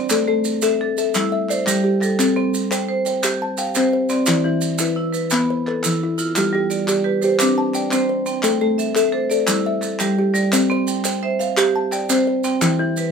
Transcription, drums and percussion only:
0.10 clap soft
0.10 maracas medium
0.45 maracas medium
0.62 clap soft
0.62 maracas medium
0.97 maracas medium
1.14 clap medium
1.14 maracas medium
1.49 clap soft
1.49 maracas medium
1.67 clap soft
1.67 maracas medium
2.01 clap soft
2.01 maracas medium
2.20 clap soft
2.20 maracas medium
2.54 maracas medium
2.71 clap soft
2.71 maracas medium
3.06 maracas medium
3.23 clap medium
3.23 maracas medium
3.58 clap soft
3.58 maracas medium
3.75 clap soft
3.75 maracas medium
4.09 clap soft
4.09 maracas medium
4.26 clap medium
4.26 maracas medium
4.61 maracas medium
4.78 clap soft
4.78 maracas medium
5.14 maracas medium
5.30 clap medium
5.30 maracas medium
5.67 clap soft
5.83 clap soft
5.83 maracas medium
6.18 maracas medium
6.36 clap soft
6.36 maracas medium
6.71 maracas medium
6.88 clap soft
6.88 maracas medium
7.22 maracas medium
7.39 clap medium
7.39 maracas medium
7.74 clap soft
7.74 maracas medium
7.91 clap soft
7.91 maracas medium
8.26 maracas medium
8.43 clap medium
8.43 maracas medium
8.79 maracas medium
8.95 clap soft
8.95 maracas medium
9.31 maracas medium
9.47 clap medium
9.47 maracas medium
9.82 clap soft
9.82 maracas medium
9.99 clap soft
9.99 maracas medium
10.35 clap soft
10.35 maracas medium
10.52 clap medium
10.52 maracas medium
10.87 maracas medium
11.05 clap soft
11.05 maracas medium
11.40 maracas medium
11.57 clap medium
11.57 maracas medium
11.92 clap soft
11.92 maracas medium
12.10 clap soft
12.10 maracas medium
12.44 clap soft
12.44 maracas medium
12.62 clap medium
12.62 maracas medium
12.97 maracas medium

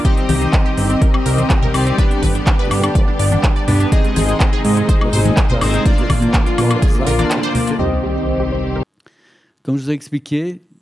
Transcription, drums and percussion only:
0.05 kick loud
0.05 closed hi-hat medium
0.17 closed hi-hat soft
0.29 open hi-hat loud
0.29 high conga medium
0.42 closed hi-hat soft
0.53 kick loud
0.53 clap loud
0.53 closed hi-hat medium
0.77 open hi-hat medium
0.90 closed hi-hat soft
1.02 kick loud
1.02 closed hi-hat medium
1.14 high woodblock medium
1.26 open hi-hat loud
1.38 closed hi-hat medium
1.38 high conga medium
1.50 kick loud
1.50 clap loud
1.50 closed hi-hat medium
1.62 low conga medium
1.74 open hi-hat medium
1.74 high woodblock medium
1.87 closed hi-hat soft
1.98 kick loud
1.98 closed hi-hat medium
2.11 closed hi-hat soft
2.23 kick medium
2.23 open hi-hat loud
2.23 high conga medium
2.35 closed hi-hat medium
2.47 kick loud
2.47 clap loud
2.47 closed hi-hat medium
2.71 open hi-hat medium
2.71 high woodblock medium
2.84 closed hi-hat medium
2.84 high woodblock medium
2.95 kick loud
2.95 closed hi-hat medium
3.19 open hi-hat loud
3.31 closed hi-hat soft
3.31 high conga medium
3.43 kick loud
3.43 clap loud
3.43 closed hi-hat medium
3.68 open hi-hat medium
3.68 low conga medium
3.80 closed hi-hat medium
3.92 kick loud
3.92 closed hi-hat medium
4.04 closed hi-hat soft
4.16 open hi-hat loud
4.16 high conga medium
4.29 closed hi-hat medium
4.40 kick loud
4.40 clap loud
4.40 closed hi-hat medium
4.65 open hi-hat medium
4.77 closed hi-hat medium
4.89 kick loud
4.89 closed hi-hat medium
5.01 high woodblock medium
5.13 open hi-hat medium
5.25 closed hi-hat medium
5.25 high conga medium
5.37 kick loud
5.37 clap loud
5.37 closed hi-hat medium
5.50 low conga medium
5.61 open hi-hat medium
5.61 high woodblock medium
5.74 closed hi-hat medium
5.86 kick loud
5.86 closed hi-hat medium
5.98 closed hi-hat soft
6.10 kick medium
6.10 open hi-hat loud
6.10 high conga medium
6.10 high woodblock medium
6.22 closed hi-hat medium
6.34 kick loud
6.34 clap loud
6.34 closed hi-hat medium
6.46 closed hi-hat soft
6.58 open hi-hat medium
6.58 high woodblock medium
6.71 closed hi-hat medium
6.71 high woodblock medium
6.82 kick loud
6.82 closed hi-hat medium
7.07 open hi-hat medium
7.19 closed hi-hat medium
7.19 high conga medium
7.31 clap loud
7.31 closed hi-hat medium
7.43 closed hi-hat soft
7.55 open hi-hat medium
7.55 low conga medium
7.67 closed hi-hat medium

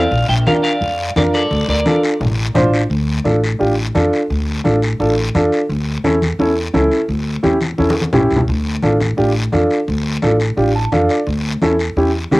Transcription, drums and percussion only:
0.12 high conga soft
0.12 long guiro medium
0.47 high conga medium
0.47 short guiro medium
0.64 short guiro medium
0.82 high conga soft
0.82 long guiro medium
1.16 high conga medium
1.16 short guiro medium
1.34 short guiro medium
1.51 high conga soft
1.51 long guiro medium
1.86 high conga medium
1.86 short guiro medium
2.04 short guiro medium
2.21 high conga soft
2.21 low conga medium
2.21 long guiro medium
2.55 high conga medium
2.55 low conga medium
2.55 short guiro medium
2.74 short guiro medium
2.91 long guiro medium
3.25 high conga medium
3.25 short guiro medium
3.44 short guiro medium
3.61 long guiro medium
3.95 high conga medium
3.95 short guiro medium
4.13 short guiro medium
4.30 long guiro medium
4.65 high conga medium
4.65 short guiro medium
4.82 short guiro medium
5.00 long guiro medium
5.35 high conga medium
5.35 short guiro medium
5.52 short guiro medium
5.70 long guiro medium
6.04 high conga medium
6.04 short guiro medium
6.22 high conga medium
6.22 short guiro medium
6.40 long guiro medium
6.74 high conga medium
6.74 short guiro medium
6.91 short guiro medium
7.09 long guiro medium
7.43 high conga medium
7.43 short guiro medium
7.61 high conga medium
7.61 short guiro medium
7.78 high conga medium
7.78 long guiro medium
7.90 high conga medium
8.01 high conga medium
8.13 low conga loud
8.13 short guiro medium
8.31 short guiro medium
8.36 low conga medium
8.48 long guiro medium
8.82 high conga medium
8.82 short guiro medium
9.00 high conga medium
9.00 short guiro medium
9.18 long guiro medium
9.52 high conga medium
9.52 short guiro medium
9.70 short guiro medium
9.88 long guiro medium
10.22 high conga medium
10.22 short guiro medium
10.40 short guiro medium
10.57 long guiro medium
10.92 high conga medium
10.92 short guiro medium
11.09 short guiro medium
11.27 long guiro medium
11.62 high conga medium
11.62 short guiro medium
11.79 short guiro medium
11.97 long guiro medium
12.32 high conga medium
12.32 short guiro medium

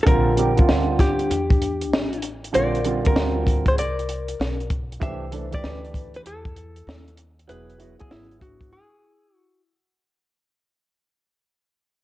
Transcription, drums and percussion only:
0.07 kick loud
0.07 closed hi-hat medium
0.37 closed hi-hat medium
0.57 kick medium
0.57 closed hi-hat soft
0.69 snare loud
0.99 kick medium
0.99 snare soft
0.99 closed hi-hat medium
1.19 closed hi-hat soft
1.31 closed hi-hat medium
1.50 kick loud
1.50 closed hi-hat soft
1.62 closed hi-hat medium
1.81 closed hi-hat medium
1.93 snare loud
2.13 closed hi-hat soft
2.22 closed hi-hat medium
2.44 closed hi-hat soft
2.54 closed hi-hat medium
2.75 closed hi-hat soft
2.84 closed hi-hat medium
3.05 kick loud
3.05 closed hi-hat medium
3.16 snare loud
3.47 kick medium
3.47 closed hi-hat medium
3.66 kick medium
3.66 closed hi-hat soft
3.78 closed hi-hat medium
3.99 closed hi-hat soft
4.09 closed hi-hat medium
4.28 closed hi-hat medium
4.41 snare loud
4.60 closed hi-hat soft
4.70 kick loud
4.70 closed hi-hat medium
4.92 closed hi-hat soft
5.02 kick loud
5.02 closed hi-hat medium
5.32 closed hi-hat medium
5.53 kick loud
5.53 closed hi-hat soft
5.64 snare loud
5.85 closed hi-hat soft
5.94 kick medium
5.94 closed hi-hat medium
6.14 closed hi-hat soft
6.26 closed hi-hat medium
6.45 kick medium
6.45 closed hi-hat soft
6.56 closed hi-hat medium
6.76 closed hi-hat medium
6.89 snare loud
7.08 closed hi-hat soft
7.17 closed hi-hat medium
7.39 closed hi-hat soft
7.49 closed hi-hat medium
7.70 closed hi-hat soft
7.80 closed hi-hat medium
8.00 kick medium
8.00 closed hi-hat medium
8.11 snare loud
8.31 closed hi-hat soft
8.41 kick medium
8.41 closed hi-hat medium
8.61 kick medium
8.61 closed hi-hat soft

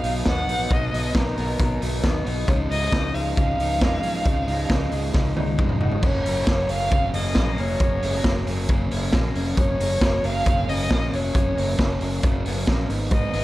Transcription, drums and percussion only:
0.04 open hi-hat medium
0.26 kick loud
0.26 snare loud
0.26 closed hi-hat medium
0.49 open hi-hat medium
0.71 kick loud
0.71 closed hi-hat medium
0.94 open hi-hat medium
1.15 kick loud
1.15 snare loud
1.15 closed hi-hat medium
1.37 open hi-hat medium
1.59 kick loud
1.59 closed hi-hat medium
1.82 open hi-hat medium
2.04 kick loud
2.04 snare medium
2.04 closed hi-hat medium
2.26 open hi-hat medium
2.48 kick loud
2.48 closed hi-hat medium
2.71 open hi-hat medium
2.92 kick loud
2.92 snare loud
2.92 closed hi-hat medium
3.15 open hi-hat medium
3.37 kick loud
3.37 closed hi-hat medium
3.60 open hi-hat medium
3.81 kick loud
3.81 snare loud
3.81 closed hi-hat medium
4.03 open hi-hat medium
4.25 kick loud
4.25 closed hi-hat medium
4.48 open hi-hat medium
4.70 kick loud
4.70 snare loud
4.70 closed hi-hat medium
4.92 open hi-hat medium
5.14 kick loud
5.14 snare medium
5.37 high tom medium
5.59 kick loud
5.59 mid tom medium
5.69 mid tom medium
5.81 floor tom medium
5.92 floor tom medium
6.03 kick loud
6.03 crash medium
6.26 open hi-hat medium
6.47 kick loud
6.47 snare loud
6.47 closed hi-hat medium
6.69 open hi-hat medium
6.91 kick loud
6.91 closed hi-hat medium
7.14 open hi-hat medium
7.35 kick loud
7.35 snare loud
7.35 closed hi-hat medium
7.58 open hi-hat medium
7.80 kick loud
7.80 closed hi-hat medium
8.03 open hi-hat medium
8.24 kick loud
8.24 snare loud
8.24 closed hi-hat medium
8.47 open hi-hat medium
8.69 kick loud
8.69 closed hi-hat medium
8.91 open hi-hat medium
9.12 kick loud
9.12 snare loud
9.12 closed hi-hat medium
9.35 open hi-hat medium
9.57 kick loud
9.57 closed hi-hat medium
9.80 open hi-hat medium
10.01 kick loud
10.01 snare loud
10.01 closed hi-hat medium
10.24 open hi-hat medium
10.46 kick loud
10.46 closed hi-hat medium
10.69 open hi-hat medium
10.91 kick loud
10.91 snare loud
10.91 closed hi-hat medium
11.13 open hi-hat medium
11.35 kick loud
11.35 closed hi-hat medium
11.58 open hi-hat medium
11.79 kick loud
11.79 snare loud
12.01 open hi-hat medium
12.23 kick loud
12.23 closed hi-hat medium
12.46 open hi-hat medium
12.67 kick loud
12.67 snare loud
12.67 closed hi-hat medium
12.90 open hi-hat medium
13.11 kick loud
13.11 closed hi-hat medium
13.33 open hi-hat medium

